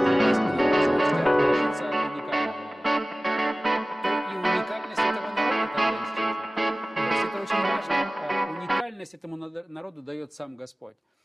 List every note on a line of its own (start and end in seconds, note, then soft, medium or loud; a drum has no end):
0.00 0.43 C#3 medium
0.00 0.45 G3 medium
0.00 0.45 B3 medium
0.00 0.32 C#4 medium
0.00 0.32 F#4 medium
0.00 0.32 G4 medium
0.00 0.33 B4 medium
0.00 1.50 F#5 medium
0.06 0.18 A1 loud
0.06 0.17 G3 medium
0.06 0.18 C#4 medium
0.06 0.19 F#4 medium
0.06 0.19 C#5 medium
0.19 0.48 A2 loud
0.19 0.36 G3 medium
0.19 0.32 C#4 medium
0.19 0.31 F#4 medium
0.19 0.32 C#5 loud
0.32 muted clean electric guitar stroke soft
0.45 0.68 E1 loud
0.45 1.51 D3 medium
0.45 1.51 G#3 medium
0.45 1.51 C#5 medium
0.45 muted clean electric guitar stroke soft
0.59 0.71 G#3 medium
0.59 0.99 D4 medium
0.59 0.71 D4 medium
0.59 0.72 F#4 medium
0.59 0.99 F#4 medium
0.59 0.99 G#4 medium
0.59 0.72 C#5 medium
0.59 0.99 C#5 medium
0.72 0.89 G#3 medium
0.72 0.85 D4 medium
0.72 0.85 F#4 loud
0.72 0.84 C#5 loud
0.85 0.97 E1 medium
0.85 muted clean electric guitar stroke soft
0.98 1.16 G#3 medium
0.98 1.12 D4 medium
0.98 1.11 F#4 medium
0.98 1.11 C#5 loud
1.12 1.24 E2 medium
1.12 muted clean electric guitar stroke medium
1.25 1.52 D4 loud
1.25 1.52 F#4 medium
1.25 1.52 G#4 medium
1.25 1.53 B4 loud
1.25 muted clean electric guitar stroke soft
1.39 1.50 C#2 medium
1.39 1.52 G#3 medium
1.39 1.51 D4 medium
1.39 1.52 F#4 medium
1.39 1.52 C#5 medium
1.52 1.69 A3 medium
1.52 1.66 D4 medium
1.52 1.65 F#4 medium
1.52 1.65 C#5 medium
1.66 muted clean electric guitar stroke soft
1.79 muted clean electric guitar stroke soft
1.92 2.06 A3 medium
1.92 2.06 D4 soft
1.92 2.05 F#4 medium
1.92 2.05 C#5 medium
2.19 muted clean electric guitar stroke soft
2.32 2.49 A3 medium
2.32 2.45 D4 medium
2.32 2.45 F#4 medium
2.32 2.44 C#5 medium
2.46 muted clean electric guitar stroke soft
2.71 muted clean electric guitar stroke soft
2.84 3.01 A3 medium
2.84 2.98 D4 medium
2.84 2.97 F#4 medium
2.84 2.97 C#5 medium
2.98 muted clean electric guitar stroke soft
3.11 muted clean electric guitar stroke soft
3.25 3.36 A3 medium
3.25 3.37 D4 medium
3.25 3.37 F#4 medium
3.25 3.38 C#5 medium
3.38 3.51 A3 medium
3.38 3.51 D4 medium
3.38 3.50 F#4 medium
3.38 3.50 C#5 medium
3.51 muted clean electric guitar stroke soft
3.64 3.81 A3 medium
3.64 3.77 D4 medium
3.64 3.77 F#4 medium
3.64 3.76 B4 medium
3.77 muted clean electric guitar stroke medium
3.91 muted clean electric guitar stroke soft
4.04 4.18 A3 soft
4.04 4.18 D4 medium
4.04 4.18 F#4 medium
4.04 4.17 B4 medium
4.31 muted clean electric guitar stroke soft
4.44 4.61 A3 medium
4.44 4.57 D4 medium
4.44 4.57 F#4 medium
4.44 4.56 B4 medium
4.58 muted clean electric guitar stroke soft
4.84 muted clean electric guitar stroke soft
4.97 5.14 A3 medium
4.97 5.11 D4 medium
4.97 5.10 F#4 medium
4.97 5.09 B4 medium
5.11 muted clean electric guitar stroke soft
5.24 muted clean electric guitar stroke soft
5.37 5.49 A3 medium
5.37 5.50 D4 medium
5.37 5.51 F#4 medium
5.37 5.51 B4 medium
5.50 5.64 A3 medium
5.50 5.63 E4 medium
5.50 5.63 G#4 medium
5.50 5.62 C#5 medium
5.64 muted clean electric guitar stroke soft
5.77 5.94 A3 medium
5.77 5.90 E4 medium
5.77 5.89 G#4 medium
5.77 5.89 C#5 loud
5.90 muted clean electric guitar stroke soft
6.04 muted clean electric guitar stroke soft
6.17 6.31 A3 soft
6.17 6.30 E4 medium
6.17 6.30 G#4 medium
6.17 6.30 C#5 medium
6.44 muted clean electric guitar stroke soft
6.57 6.73 A3 medium
6.57 6.70 E4 medium
6.57 6.69 G#4 medium
6.57 6.69 C#5 medium
6.70 muted clean electric guitar stroke soft
6.83 muted clean electric guitar stroke soft
6.96 7.09 A3 medium
6.96 7.09 E4 medium
6.96 7.10 G#4 medium
6.96 7.10 C#5 medium
7.10 7.27 A3 medium
7.10 7.23 E4 medium
7.10 7.23 G#4 medium
7.10 7.22 C#5 medium
7.23 muted clean electric guitar stroke soft
7.37 muted clean electric guitar stroke soft
7.50 7.63 A3 medium
7.50 7.63 E4 medium
7.50 7.64 G#4 medium
7.50 7.64 C#5 medium
7.63 7.76 G3 medium
7.63 7.76 C#4 medium
7.63 7.76 F#4 medium
7.63 7.75 B4 medium
7.76 muted clean electric guitar stroke soft
7.90 8.06 G3 medium
7.90 8.03 C#4 medium
7.90 8.02 F#4 medium
7.90 8.02 B4 medium
8.03 muted clean electric guitar stroke soft
8.16 muted clean electric guitar stroke soft
8.29 8.43 G3 soft
8.29 8.43 C#4 soft
8.29 8.43 F#4 medium
8.29 8.42 B4 medium
8.56 muted clean electric guitar stroke soft
8.69 8.80 G3 medium
8.69 8.80 C#4 medium
8.69 8.80 F#4 medium
8.69 8.80 B4 medium